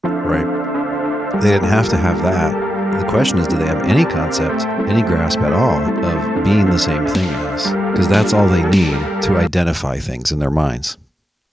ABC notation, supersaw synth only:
X:1
M:4/4
L:1/16
Q:1/4=152
K:Dm
V:1 name="Supersaw synth"
[DAcef]3 [DAcef]4 [DAcef]3 [DAcef]3 [G,GABf]3 | [G,GABf]3 [G,GABf]4 [G,GABa]3 [G,GABf]3 [G,GABf]3 | [CGBdf]3 [CGBdf]4 [CGBda]3 [CGBdf]3 [A,Aceg]3 | [A,Aceg]3 [A,Aceg]4 [A,Acec']3 [A,Acea]3 [A,Acea]3 |
[DAcef]3 [DAcef]4 [DAcef]3 [DAcef]3 [G,GABf]3 | [G,GABf]3 [G,GABf]4 [G,GABa]3 [G,GABf]3 [G,GABf]3 |]